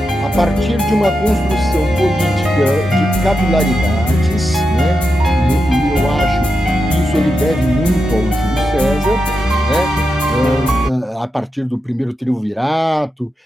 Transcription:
0.00 0.30 D3 medium
0.00 0.31 C4 soft
0.00 0.31 F4 medium
0.00 0.34 F4 medium
0.00 0.34 F4 soft
0.00 0.31 G#4 medium
0.00 0.35 C5 medium
0.09 0.31 G#2 medium
0.09 0.52 G5 medium
0.09 shaker soft
0.32 0.57 G1 medium
0.32 1.25 G3 soft
0.32 0.53 B3 soft
0.32 0.82 D4 medium
0.32 0.53 F4 soft
0.32 0.53 G#4 medium
0.32 1.46 D5 soft
0.32 shaker medium
0.50 1.60 F5 soft
0.56 1.22 D2 medium
0.56 1.23 B3 medium
0.56 1.23 F4 medium
0.56 1.23 G#4 medium
0.56 shaker soft
0.67 1.75 G5 soft
0.79 1.26 F4 medium
0.79 1.04 G#5 medium
0.79 shaker medium
1.03 1.52 F5 medium
1.03 shaker soft
1.26 1.97 C2 medium
1.26 2.18 C3 medium
1.26 1.46 F3 medium
1.26 1.46 A#3 soft
1.26 1.46 D#4 medium
1.26 2.69 F4 loud
1.26 shaker medium
1.49 2.17 F3 medium
1.49 2.17 A#3 medium
1.49 2.17 D#4 medium
1.49 1.99 G#5 medium
1.49 shaker soft
1.72 2.88 C5 medium
1.72 shaker medium
1.96 2.19 G2 medium
1.96 2.19 G5 medium
1.96 shaker soft
2.19 3.11 G2 medium
2.19 2.42 G2 medium
2.19 2.87 F3 medium
2.19 2.87 A#3 soft
2.19 2.87 D#4 medium
2.19 2.45 F5 medium
2.19 shaker medium
2.43 3.10 G2 medium
2.43 2.93 D#5 loud
2.43 shaker soft
2.66 3.15 G4 medium
2.66 shaker medium
2.90 3.34 F#3 medium
2.90 3.34 C4 medium
2.90 3.35 F4 medium
2.90 3.40 F5 loud
2.90 shaker soft
3.13 3.84 G#1 medium
3.13 4.06 G#2 medium
3.13 4.08 G#4 loud
3.13 shaker medium
3.37 4.05 F#3 medium
3.37 4.05 C4 medium
3.37 4.04 F#5 medium
3.37 shaker soft
3.60 shaker medium
3.83 4.06 D#2 medium
3.83 shaker soft
4.06 4.30 D#2 loud
4.06 5.00 D#3 medium
4.06 4.75 F#3 medium
4.06 4.75 C4 medium
4.06 5.05 F#4 loud
4.06 shaker medium
4.30 4.98 D#2 medium
4.30 shaker soft
4.54 5.22 D#5 soft
4.54 4.77 G#5 medium
4.54 shaker medium
4.78 5.22 F3 medium
4.78 5.22 C4 medium
4.78 5.22 D#4 medium
4.78 5.16 F5 medium
4.78 shaker soft
5.01 5.73 C#2 medium
5.01 5.94 C#3 medium
5.01 5.48 F4 loud
5.01 shaker medium
5.20 5.26 A#5 medium
5.25 5.93 F3 medium
5.25 5.93 C4 medium
5.25 5.93 D#4 medium
5.25 6.41 C5 soft
5.25 5.74 G#5 loud
5.25 shaker soft
5.49 6.45 F4 medium
5.49 shaker medium
5.71 5.95 G#1 medium
5.71 5.96 G5 medium
5.71 shaker soft
5.95 6.18 G#1 loud
5.95 6.88 G#2 medium
5.95 6.63 F3 medium
5.95 6.63 C4 medium
5.95 6.63 D#4 medium
5.95 6.17 F5 medium
5.95 shaker medium
6.19 6.86 G#1 medium
6.19 6.68 F5 loud
6.19 shaker soft
6.44 6.92 G#4 medium
6.44 shaker medium
6.66 7.10 F#3 medium
6.66 7.11 C4 medium
6.66 7.11 D#4 medium
6.66 7.15 F#5 medium
6.66 shaker soft
6.90 7.61 D2 medium
6.90 7.83 D3 medium
6.90 7.86 D#4 loud
6.90 shaker medium
7.13 7.81 F#3 medium
7.13 7.81 C4 medium
7.13 7.82 D#4 medium
7.13 7.80 D5 medium
7.13 shaker soft
7.38 shaker medium
7.61 7.83 A1 medium
7.61 shaker soft
7.85 8.06 A1 loud
7.85 8.77 A2 medium
7.85 8.32 F#3 medium
7.85 8.32 C4 medium
7.85 8.32 D#4 medium
7.85 8.34 F#4 loud
7.85 shaker medium
8.08 8.75 A1 medium
8.08 shaker soft
8.31 8.78 A4 medium
8.31 8.55 F#5 medium
8.31 shaker medium
8.56 8.99 D4 medium
8.56 8.99 F4 medium
8.56 8.99 A#4 medium
8.56 8.99 D5 medium
8.56 9.04 G5 medium
8.56 shaker soft
8.78 9.50 G1 medium
8.78 9.70 G3 medium
8.78 10.64 D4 medium
8.78 10.69 G4 loud
8.78 10.90 A#4 medium
8.78 10.64 F5 medium
8.78 10.64 G5 medium
8.78 shaker medium
9.02 9.51 A#5 medium
9.02 shaker soft
9.26 9.73 D4 soft
9.26 9.73 F4 medium
9.26 9.73 A#4 medium
9.26 shaker medium
9.50 9.71 D2 medium
9.50 9.74 C6 medium
9.50 shaker soft
9.73 9.95 D2 medium
9.73 10.65 D3 medium
9.73 10.87 G5 medium
9.73 10.22 A#5 medium
9.73 shaker medium
9.96 10.63 D2 medium
9.96 10.39 D4 medium
9.96 10.39 F4 medium
9.96 10.40 A#4 medium
9.96 shaker soft
10.20 10.69 C6 medium
10.20 shaker medium
10.43 10.90 C#4 medium
10.43 10.90 G#4 medium
10.43 10.87 F5 medium
10.43 shaker soft
10.66 10.90 A#1 medium
10.66 10.90 A#3 medium
10.66 10.90 C#4 medium
10.66 10.90 F4 loud
10.66 10.90 C#5 medium
10.66 10.90 G#5 medium
10.66 10.90 C#6 loud
10.66 shaker medium

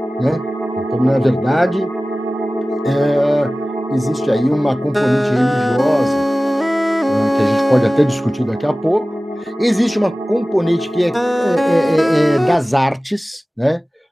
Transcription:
0.00 4.47 A3 medium
0.00 4.47 E4 medium
0.00 4.48 F#4 medium
0.00 4.47 G#4 medium
4.51 9.43 G#3 medium
4.51 9.43 E4 medium
4.51 9.44 F#4 medium
4.51 9.44 G#4 medium
4.95 5.38 G#3 medium
5.37 5.75 B3 medium
5.78 6.62 C#4 medium
6.61 7.04 E4 medium
7.03 8.62 C#4 loud
9.46 12.55 A3 medium
9.46 12.55 E4 medium
9.46 12.55 F#4 medium
9.46 12.55 G#4 medium
11.15 11.54 B3 medium
11.57 11.95 C#4 medium
11.98 12.40 E4 medium
12.38 12.55 F#4 medium

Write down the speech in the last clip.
Né? Então, na verdade, é, existe aí uma componente religiosa, é, que a gente pode até discutir daqui a pouco. Existe uma componente que é, é, é, é das artes, né?